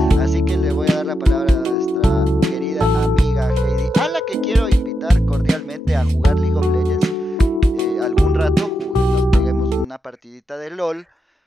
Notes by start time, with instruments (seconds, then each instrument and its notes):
Already playing: tine electric piano A3 C#4 E4 F#4 D5 E5 F#5 G5 A5
0.10 fingered electric bass D2, tine electric piano F#3 C#4 E4 A4, kick, closed hi-hat
0.49 tine electric piano F#4, closed hi-hat
0.70 closed hi-hat
0.87 snare, closed hi-hat
1.25 tine electric piano E4, kick, closed hi-hat
1.49 kick, closed hi-hat
1.65 tine electric piano F#4, closed hi-hat
1.88 closed hi-hat
2.04 fingered electric bass C#2, tine electric piano F#3 C#4 E4 A4, kick, closed hi-hat
2.27 closed hi-hat
2.42 snare, closed hi-hat
2.80 fingered electric bass A1, tine electric piano A4, open hi-hat
3.03 closed hi-hat
3.18 fingered electric bass B1, kick, closed hi-hat
3.42 closed hi-hat
3.50 tine electric piano C5
3.56 tine electric piano B4, closed hi-hat
3.78 closed hi-hat
3.94 tine electric piano B4, snare, closed hi-hat
4.33 tine electric piano A3 C4 D#4, closed hi-hat
4.55 kick, closed hi-hat
4.71 kick, closed hi-hat
5.10 fingered electric bass A1, kick, closed hi-hat
5.33 closed hi-hat
5.49 snare, closed hi-hat
5.70 closed hi-hat
5.87 fingered electric bass D#2, open hi-hat
6.09 closed hi-hat
6.24 fingered electric bass E2, tine electric piano G3 D4 F#4 A4, kick, closed hi-hat
6.62 tine electric piano F#4, closed hi-hat
6.85 closed hi-hat
7.01 snare, closed hi-hat
7.39 tine electric piano E4, kick, closed hi-hat
7.63 kick, closed hi-hat
7.79 tine electric piano F#4, closed hi-hat
8.02 closed hi-hat
8.17 fingered electric bass D2, tine electric piano G4, kick, closed hi-hat
8.41 closed hi-hat
8.57 snare, closed hi-hat
8.79 snare
8.95 fingered electric bass B1, tine electric piano G4, open hi-hat
9.17 closed hi-hat
9.33 fingered electric bass C#2, tine electric piano G3 B3 E4, kick, closed hi-hat
9.72 tine electric piano A4, closed hi-hat